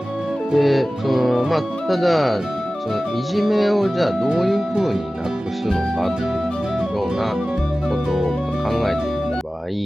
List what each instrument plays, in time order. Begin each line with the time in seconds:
0.01 steel-string acoustic guitar A2 E3 A3 C#4 E4, tin whistle C#6
0.06 flute C#5
0.18 steel-string acoustic guitar E3 A3 C#4 E4
0.27 steel-string acoustic guitar A3 C#4 E4
0.37 flute A4, tin whistle A5
0.41 steel-string acoustic guitar A3 C#4 E4
0.49 steel-string acoustic guitar A2 E3 A3 C#4 E4, flute A4, tin whistle A5
0.66 steel-string acoustic guitar E3 A3 C#4, tin whistle A5
0.70 steel-string acoustic guitar E4, flute A4
0.75 steel-string acoustic guitar A3 C#4
0.84 flute B4, tin whistle B5
0.89 steel-string acoustic guitar A3 C#4 E4
0.96 steel-string acoustic guitar A2 E3 A3 C#4 E4, tin whistle E6
1.01 flute C#5, tin whistle C#6
1.14 steel-string acoustic guitar E3 A3 C#4 E4
1.20 steel-string acoustic guitar A3 C#4 E4
1.31 flute D5, tin whistle D6
1.36 steel-string acoustic guitar A3 C#4 E4
1.44 steel-string acoustic guitar A2 E3 A3 C#4 E4, tin whistle C#6
1.48 flute E5
1.53 flute C#5
1.61 steel-string acoustic guitar E3 A3 E4
1.70 steel-string acoustic guitar A3 C#4 E4
1.79 flute E5, tin whistle E6
1.85 steel-string acoustic guitar A3 C#4 E4
1.92 steel-string acoustic guitar D3 A3 D4 F#4, flute F#5, tin whistle F#6
2.09 steel-string acoustic guitar D3 A3 D4 F#4
2.16 steel-string acoustic guitar A3 D4 F#4
2.28 flute E5
2.32 steel-string acoustic guitar D4 F#4
2.36 steel-string acoustic guitar D3 A3
2.41 steel-string acoustic guitar A3 D4 F#4, flute E5, tin whistle E6
2.57 steel-string acoustic guitar D3 A3 D4 F#4
2.65 steel-string acoustic guitar A3 D4 F#4
2.74 flute D5, tin whistle D6
2.82 steel-string acoustic guitar A3 D4 F#4
2.87 steel-string acoustic guitar D3 A3 D4 F#4, flute E5, tin whistle E6
3.04 steel-string acoustic guitar D3 A3 D4 F#4, flute D5, tin whistle D6
3.13 steel-string acoustic guitar A3 D4 F#4
3.23 flute C#5
3.28 steel-string acoustic guitar D4 F#4
3.32 steel-string acoustic guitar D3 A3, tin whistle D6
3.36 steel-string acoustic guitar D4 F#4, flute D5
3.51 steel-string acoustic guitar D3 A3 D4 F#4, tin whistle C#6
3.55 steel-string acoustic guitar F#4, flute C#5
3.60 steel-string acoustic guitar A3 D4
3.73 steel-string acoustic guitar A3 D4 F#4
3.80 steel-string acoustic guitar E2 B2 E3 G3 B3 G4, tin whistle E6
3.85 flute E5
3.99 steel-string acoustic guitar E3 G3 B3 G4
4.05 steel-string acoustic guitar E3 G3 B3 G4
4.22 steel-string acoustic guitar E3 G3 B3 G4
4.29 steel-string acoustic guitar E2 B2 E3 G3 B3 G4
4.46 steel-string acoustic guitar E3 G3 B3 G4
4.52 steel-string acoustic guitar G3 B3 G4
4.57 steel-string acoustic guitar E3
4.68 steel-string acoustic guitar E3 G3 B3 G4
4.74 steel-string acoustic guitar E2 B2 E3 G3 B3 G4
4.91 steel-string acoustic guitar E3 G3 B3 G4
4.98 steel-string acoustic guitar E3 G3 B3 G4
5.15 steel-string acoustic guitar E3 G3 B3 G4
5.22 steel-string acoustic guitar E2 B2 E3 G3 B3 G4
5.39 steel-string acoustic guitar E3 G3 B3 G4
5.46 steel-string acoustic guitar E3 G3 B3 G4
5.62 steel-string acoustic guitar E3 G3 B3 G4
5.69 steel-string acoustic guitar E2 B2 E3 G3 B3 G4, upright bass E2, flute G5, tin whistle G6
5.84 steel-string acoustic guitar E3 G3 B3 G4
5.94 steel-string acoustic guitar G3 B3 G4
5.98 steel-string acoustic guitar E3
6.03 flute E5, tin whistle E6
6.10 steel-string acoustic guitar G3 B3 G4
6.14 steel-string acoustic guitar E2 B2 E3 G3 B3 G4
6.19 flute E5, tin whistle E6 F#6
6.34 steel-string acoustic guitar E3 G3 B3 G4
6.40 steel-string acoustic guitar E3 G3 B3 G4
6.51 flute D5, tin whistle D6
6.56 steel-string acoustic guitar G3 B3 G4
6.60 steel-string acoustic guitar E2 B2 E3 G3 G4
6.64 steel-string acoustic guitar B3, tin whistle E6
6.69 flute E5
6.78 steel-string acoustic guitar E3 G3 B3 G4, tin whistle C#6
6.85 steel-string acoustic guitar E3 G3 B3 G4, flute C#5
6.97 tin whistle B5
7.01 steel-string acoustic guitar E3 G3 B3 G4, flute B4
7.08 steel-string acoustic guitar E2 B2 E3 G3 B3 G4, tin whistle C#6
7.14 flute C#5
7.26 steel-string acoustic guitar E3 G3 B3 G4, tin whistle B5
7.30 steel-string acoustic guitar B3 G4, flute B4
7.35 steel-string acoustic guitar E3 G3
7.40 tin whistle D6
7.44 steel-string acoustic guitar B3 G4, flute C#5, tin whistle C#6
7.50 steel-string acoustic guitar E3 G3
7.55 upright bass D2, steel-string acoustic guitar D3 B3 D4 F#4, tin whistle D6
7.59 flute D5
7.69 steel-string acoustic guitar D3, flute D5
7.74 steel-string acoustic guitar B3 D4 F#4
7.81 steel-string acoustic guitar B3 D4 F#4, flute D5, tin whistle E6
7.86 tin whistle D6
7.91 flute B4
7.96 steel-string acoustic guitar B3 D4 F#4
8.04 steel-string acoustic guitar D3 B3 D4 F#4, flute B4, tin whistle B5
8.21 steel-string acoustic guitar D3 B3 D4 F#4, tin whistle B5
8.29 steel-string acoustic guitar B3 D4 F#4
8.37 flute C#5, tin whistle C#6
8.43 steel-string acoustic guitar D4 F#4
8.47 steel-string acoustic guitar D3 B3
8.52 steel-string acoustic guitar B3 D4 F#4, flute D5, tin whistle D6
8.67 steel-string acoustic guitar D3 B3 D4, tin whistle D6
8.71 steel-string acoustic guitar F#4
8.75 steel-string acoustic guitar B3 D4 F#4
8.85 flute E5, tin whistle E6
8.92 steel-string acoustic guitar B3 D4 F#4
8.99 steel-string acoustic guitar D3 B3 D4 F#4, flute E5, tin whistle D6
9.04 flute D5
9.16 steel-string acoustic guitar D3 B3 D4 F#4
9.22 steel-string acoustic guitar B3 D4 F#4
9.31 flute F#5, tin whistle F#6
9.37 steel-string acoustic guitar F#4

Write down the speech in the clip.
で、その、まあ、ただ、その、いじめをじゃあどういうふうになくすのかっていうようなことを考えていった場合、